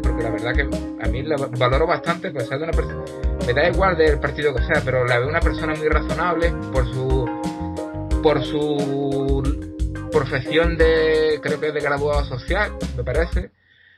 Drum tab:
HH |xxx-x-x-xxx-x-x-|x-x-x-x-x-x-x-x-|xxx-x-x-xxx-x-x-|xxxxx-xxxxxxxxox|
SD |----o----o--o---|----o----o--o---|----o--o-o--o---|----o-------o---|
BD |o--o--o---o-----|o--o--o-o--o----|o--o--o-o-o-----|o------oo-o----o|

HH |xxxxxxxxx-xxx-xx|
SD |----o--o----o---|
BD |o-------o-o---oo|